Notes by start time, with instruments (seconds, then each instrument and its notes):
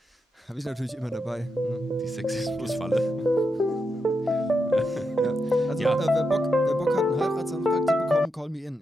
0.66 analog synth pad B2 C3 A3 E4, synth pluck E5
0.89 synth pluck D5
1.12 synth pluck C5
1.57 synth pluck B4
1.90 synth pluck B4
2.24 synth pluck C5
2.47 analog synth pad C4, synth pluck E5
2.70 synth pluck D5
2.92 synth pluck C5
3.26 synth pluck B4
3.37 synth pluck A4
3.60 synth pluck G4
4.05 synth pluck A4
4.27 analog synth pad D3 F4, synth pluck E5
4.50 synth pluck D5
4.72 synth pluck C5
5.18 synth pluck B4
5.51 synth pluck B4
5.85 synth pluck C5
6.08 synth pluck E5
6.31 synth pluck D5
6.53 synth pluck C5
6.87 synth pluck B4
6.98 synth pluck A4
7.21 synth pluck G4
7.66 synth pluck A4
7.88 analog synth pad D3 A3, synth pluck E5
8.11 synth pluck D5